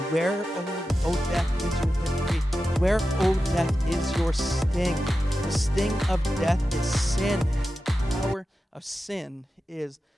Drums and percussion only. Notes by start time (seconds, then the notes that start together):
0.55 high tom
0.67 mid tom
0.78 mid tom
0.90 kick, closed hi-hat, crash
1.01 open hi-hat
1.13 open hi-hat
1.25 closed hi-hat
1.36 kick, clap, closed hi-hat
1.48 closed hi-hat
1.60 open hi-hat
1.71 closed hi-hat
1.83 kick, closed hi-hat
1.95 closed hi-hat
2.06 open hi-hat
2.18 closed hi-hat
2.29 kick, clap, closed hi-hat
2.41 closed hi-hat
2.53 open hi-hat
2.64 closed hi-hat
2.76 kick, closed hi-hat
2.88 closed hi-hat
2.99 open hi-hat
3.11 closed hi-hat
3.22 kick, clap, closed hi-hat
3.34 closed hi-hat
3.46 open hi-hat
3.57 closed hi-hat
3.69 kick, closed hi-hat
3.80 closed hi-hat
3.92 open hi-hat
4.04 closed hi-hat
4.15 kick, clap, closed hi-hat
4.27 closed hi-hat
4.39 open hi-hat
4.50 closed hi-hat
4.62 kick, closed hi-hat
4.74 open hi-hat
4.85 open hi-hat
4.97 closed hi-hat
5.08 kick, clap, closed hi-hat
5.20 closed hi-hat
5.32 open hi-hat
5.43 closed hi-hat
5.55 kick, closed hi-hat
5.67 closed hi-hat
5.78 open hi-hat
5.90 closed hi-hat
6.02 kick, clap, closed hi-hat
6.13 closed hi-hat
6.25 open hi-hat
6.37 closed hi-hat
6.48 kick, closed hi-hat
6.60 closed hi-hat
6.71 open hi-hat
6.83 closed hi-hat
6.95 kick, clap, closed hi-hat
7.06 closed hi-hat
7.18 open hi-hat
7.30 closed hi-hat
7.41 kick, closed hi-hat
7.53 closed hi-hat
7.64 open hi-hat
7.76 closed hi-hat
7.88 kick, clap, closed hi-hat
7.99 closed hi-hat
8.11 open hi-hat
8.23 closed hi-hat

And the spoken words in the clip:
Where, O oh, death, is your victory? Where, O oh, death, is your sting? The sting of death is sin, and the power of sin is